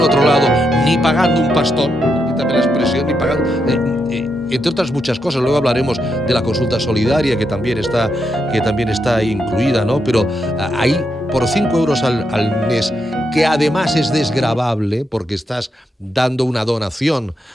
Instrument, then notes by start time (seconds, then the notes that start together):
grand piano
Already playing: D#1 D#2 A#2 F#4 G#4 D#5 F5
0.00 F#3
0.09 G#4 F5
0.21 A#2 A#4 F#5
0.34 C5 G#5
0.46 D#1 D#2 C5 F#5
0.72 D#3 C5 G#5
1.00 F#3
1.24 D#3 C5 F5
1.50 F#3 F#4 D#5
1.77 D#3
2.02 E1 E2 G4 E5
2.30 G3
2.42 E4 C5
2.54 A#3 C4 F4 D5
2.81 F2 F4 C#5
3.08 D#3 D#4 C5
3.23 C#4 A#4
3.37 A3 C4 D#4 C5
3.65 A#1 C#3 A#3 C#4 A#4
5.44 A#1 D#5
5.71 F2 F5
5.98 C#3 D#5
6.12 C5
6.26 F2 C#5
6.52 C#3 C5
6.81 F2
7.04 C#2 A#4
7.31 C#3 C5
7.61 F3
7.84 C#3 A#4
7.97 C5
8.09 F3 C#5
8.22 D#5
8.34 C#3 F5
8.48 F#5
8.60 C#2 F5
8.87 G#2 F#5
9.16 F3
9.40 G#2 F5
9.53 C#5
9.65 F3 D#5
9.93 G#2
10.14 F2 C#5
10.43 C#3 D#5
10.70 F3
10.79 C5
10.91 C#3 C#5
11.19 F3
11.29 D#5
11.40 C#3 F#5
11.52 F5
11.63 D#2 D#5
11.91 A#2 F#5
12.17 F#3
12.38 A#2 F5
12.51 C#5
12.62 F#3 D#5
12.90 A#2
13.13 D#2 F#5
13.37 D#3 G#5
13.64 F#3
13.87 D#3 F5
14.10 F#3 D#5
14.38 D#3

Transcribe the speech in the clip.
otro lado, ni pagando un pastón, permítame la expresión, ni pagando... Eh, eh, entre otras muchas cosas. Luego hablaremos de la consulta solidaria que también está, que también está incluida, ¿no? Pero ahí por 5 euros al, al, mes, que además es desgravable porque estás dando una donación